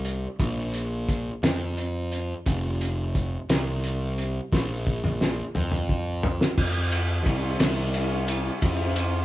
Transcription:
Already playing: C2
0.05 closed hi-hat
0.39 A#1, kick, closed hi-hat
0.74 closed hi-hat
1.09 kick, closed hi-hat
1.43 F2, snare, closed hi-hat
1.78 closed hi-hat
2.12 closed hi-hat
2.46 F1, kick, closed hi-hat
2.81 closed hi-hat
3.15 kick, closed hi-hat
3.49 C2, snare, closed hi-hat
3.84 closed hi-hat
4.18 closed hi-hat
4.52 A#1, kick, snare
4.87 kick
5.04 mid tom
5.21 snare
5.55 F2, mid tom
5.72 mid tom
5.89 kick
6.23 floor tom
6.41 snare
6.57 F2, kick, crash
6.92 ride
7.26 C2, kick, ride
7.60 C2, snare, ride
7.94 ride
8.28 ride
8.62 F2, kick, ride
8.96 ride

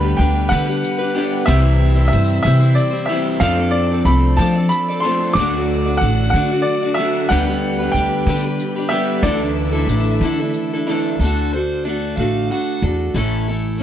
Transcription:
Already playing: D2 D3 G3 B3 D4 G4 B4 B5
0.02 D4 G4 B4
0.17 D2 G3 D4 G4 B4 G5
0.49 D3 G3 D4 G4 B4 F#5
0.66 D4 G4 B4
0.84 shaker
0.98 G4 B4, shaker
1.02 D4
1.14 D3 G3 B3 D4 G4 B4
1.46 C2 C3 E3 G3 C4 E4 C5 E5, shaker
1.51 G4
1.62 G3 C4 E4 C5
1.95 G3 C4 E4 C5
2.08 G3 E5
2.12 G2 C4 E4 C5, shaker
2.29 shaker
2.43 C3 E3 G3 C4 E4 E5
2.47 C5
2.59 G3 C4 E4 C5, shaker
2.75 D5, shaker
2.90 G3 C4 E4 C5
3.06 G3 C4 G4 E5
3.10 C3 E3 E4 C5
3.40 F2 F3 A3 C4 D4 A4 D5 F5, shaker
3.58 C4 A4 D5
3.71 D5
3.91 C4 A4 D5
4.05 C2 A3 C4 A4 D5 B5, shaker
4.37 F3 A3 C4 A4 D5 A5
4.55 C4 A4 D5
4.69 B5, shaker
4.88 C4 A4 D5, shaker
5.00 D4 C6
5.05 F3 A3 C4 A4 D5
5.33 D2 F#3 D4 F#5 D6, shaker
5.38 D3 A3 D4 F#4 D5
5.53 D4 F#4 D5
5.85 D4 F#4 D5
5.97 A1 F#5, shaker
6.01 A3 D4 F#4 D5
6.30 D3 F#5
6.34 D3 A3 D4 F#4 D5
6.51 D4 F#4 D5
6.62 D5
6.82 D4 F#4 D5
6.94 E5
6.99 D3 F#3 A3 D4 F#4 D5
7.29 D2 D3 G3 B3 D4 G4 B4 F#5, shaker
7.47 D4 G4 B4
7.79 D4 G4 B4
7.92 D2 G5, shaker
7.96 G3 D4 G4 B4
8.26 D3 G3 D4 G4 B4
8.43 D4 G4 B4
8.60 shaker
8.75 D4 G4 B4, shaker
8.89 G3 B3 D4 E5
8.93 D3 G4 B4
9.23 D2 D3 E3 A3 D4 E4 A4 D5 E5, shaker
9.40 D4 E4 A4
9.72 D4 E4 A4
9.87 A1 A3 D4 E4, shaker
9.92 A4
10.21 D3 A3 D4 E4
10.25 A4
10.38 E4 A4, shaker
10.43 D4
10.54 shaker
10.73 D4 E4 A4
10.89 D3 E3 A3 D4 E4 A4
11.03 shaker
11.19 D2 D3 A3 A4
11.23 D4 F#4 A4
11.54 D4 F#4 A4 C5
11.86 A3 D4 F#4 A4 D5
12.17 A1 A3 D4 F#4 A4 F5
12.22 D3
12.51 A3 D4 F#4 A4 F#5
12.82 E2 D4 F#4 A4
13.14 A1 A2 E3 A3 C#4 E4 A4
13.48 A3 C#4 E4 A4
13.78 A3 C#4

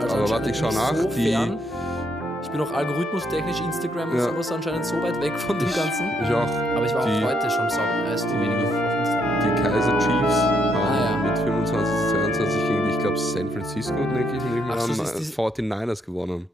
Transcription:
Already playing: A#1 F3 D4 A#4
0.11 C2 E3 C4 E4 G4
0.65 E4
0.92 D4
1.18 E4
1.45 F4
1.70 F1 C4 F4
1.96 D4
2.21 F3 C4 A4
2.46 E4
2.71 F3 C4 F4 D5
2.96 A4
3.21 A1 G4 C5
3.71 F3 C4 F4
3.97 A#4
4.21 F3 C4 E4 C5
4.47 A4
4.71 A#1 D4 A#4
4.97 F4
5.22 F3 D4 D5
5.72 F3 D4 E4 G5
5.96 D4
6.21 D2 A#4 F5
6.71 A#3 D4
6.96 E5
7.20 A#3 D4 G4 F5
7.46 F4
7.70 A#1 A#3 D4 A#4
7.96 E4
8.20 A#3 D4 F4 D5
8.46 D4
8.70 A#3 D4 F5
8.96 D4
9.21 B1 G#3 D4 E4 G#4
9.46 A4
9.71 G#3 D4 F#4 B4
9.97 G#4
10.22 G#3 D4 E5
10.73 A1 A3 C#4 E4 A4
10.97 C#4
11.23 A3 D4 F4
11.48 A4
11.75 A3 C#4 E4 C#5
12.01 E4
12.27 D2 A3 F4 D5
13.60 A4
13.85 D2 F3 A3 F4 G4
14.36 F4
14.89 A4

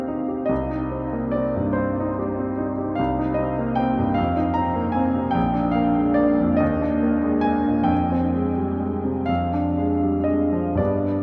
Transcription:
Already playing: D#2 D#3 A#3 C4 D#4 G4 F5 G5
0.08 D#4
0.28 G4
0.46 C2 D#5
0.70 D#4
0.92 C4
1.13 A#3
1.31 C4 D5
1.56 G2
1.73 C4 C5
2.00 D#4
2.19 G4
2.39 C4
2.58 D#4
2.78 G4
2.95 C2 F5
3.19 D#4
3.34 C4 D#5
3.59 A#3
3.75 C4 G5
3.99 G2
4.14 F2 F5
4.37 D#4
4.54 C4 A#5
4.76 A#3
4.92 G#5
4.96 C4
5.16 C3
5.31 A#1 G5
5.54 D4
5.71 A#3 F5
5.97 G#3
6.14 A#3 D5
6.40 F2
6.57 D#2 D#5
6.82 D4
7.03 A#3
7.23 G#3
7.41 A#3 G#5
7.67 A#2
7.83 F2 G5
8.12 C4
8.34 G#3
8.58 G3
8.81 G#3
9.04 C3
9.26 F2 F5
9.53 D4
9.77 G#3
10.03 G3
10.24 G#3 D#5
10.52 F3
10.75 G2 G3 B3 D5
10.80 D4

